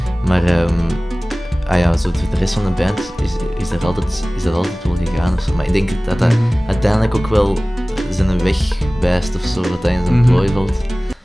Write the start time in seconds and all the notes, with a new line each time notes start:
Already playing: A1 D3 A3 B3 D4 A4 B4 F#5 A5 D6
0.06 F#3, closed hi-hat
0.27 A3, closed hi-hat
0.38 cross-stick
0.48 D3 A3 A4, closed hi-hat
0.69 D1 F#3, kick, closed hi-hat
0.79 G3 G4
0.90 F#3 A3 F#4, closed hi-hat
1.11 B3, closed hi-hat
1.22 A3 A4, closed hi-hat
1.31 D4 D5, finger snap, snare, closed hi-hat
1.52 D1 D3, kick, closed hi-hat
1.73 F#1 F#3 B3 B4, closed hi-hat
1.84 D1, kick
1.94 D1 A3, kick, closed hi-hat
2.05 cross-stick
2.15 D1 D3 A3 A4 B4 F#5 A5 D6, kick, closed hi-hat, swell
2.35 D1 F#3, closed hi-hat
2.46 G3 G4
2.56 F#3 A3 F#4, closed hi-hat
2.77 A1 B3, closed hi-hat
2.88 A3 A4, closed hi-hat
2.98 B3 D4 B4, finger snap, snare, closed hi-hat
3.18 D1 D3 A3 A4, kick, closed hi-hat
3.40 F#3, closed hi-hat
3.60 A3, closed hi-hat
3.72 cross-stick
3.81 D3 A3 A4, closed hi-hat
4.02 D1 F#3, kick, cross-stick, closed hi-hat
4.13 G3 G4
4.23 F#3 A3 F#4, closed hi-hat
4.43 D2 B3, closed hi-hat
4.55 A3 A4
4.64 D4 D5, finger snap, snare, closed hi-hat
4.85 D1 D3, kick, closed hi-hat
4.96 closed hi-hat
5.06 F#3 B3 B4, closed hi-hat
5.17 D1, kick
5.27 D1 A3, kick, open hi-hat
5.38 cross-stick
5.47 D1 D3 A3 A4, kick, closed hi-hat
5.68 D1 F#3, closed hi-hat
5.80 G3 G4
5.89 F#3 A3 F#4, closed hi-hat
6.10 F#1 D2 B2 B3, closed hi-hat
6.22 A3 A4, closed hi-hat
6.31 B3 D4 B4, finger snap, snare, closed hi-hat
6.52 A1 D3 A3 A4, kick, closed hi-hat
6.73 F#1 D2 B2 F#3, closed hi-hat
6.94 A3, closed hi-hat
7.05 cross-stick
7.14 D3 A3 A4, closed hi-hat
7.35 D1 F#3, kick, closed hi-hat
7.46 G3 G4
7.56 F#3 A3 F#4, closed hi-hat
7.77 B3, closed hi-hat
7.88 A3 A4, closed hi-hat
7.97 D4 D5, finger snap, snare, closed hi-hat
8.19 D1 D3, kick, closed hi-hat
8.39 F#1 F#3 B3 B4, closed hi-hat
8.51 D1, kick
8.60 D1 A3, kick, closed hi-hat
8.71 cross-stick
8.81 D1 D3 A3 A4, kick, closed hi-hat
9.02 D1 F#3, closed hi-hat
9.13 G3 G4
9.22 F#3 A3 F#4, closed hi-hat
9.43 F#1 A1 D2 B2 B3, closed hi-hat
9.55 A3 A4, closed hi-hat
9.64 B3 D4 B4, finger snap, snare, closed hi-hat
9.85 D1 D3 A3 A4, kick, closed hi-hat
10.06 F#1 D2 B2 F#3, closed hi-hat
10.27 A3, closed hi-hat
10.38 cross-stick
10.48 D3 A3 A4, closed hi-hat
10.68 D1 F#3, kick, cross-stick, closed hi-hat
10.80 G3 G4
10.89 F#3 A3 F#4, closed hi-hat
11.09 B3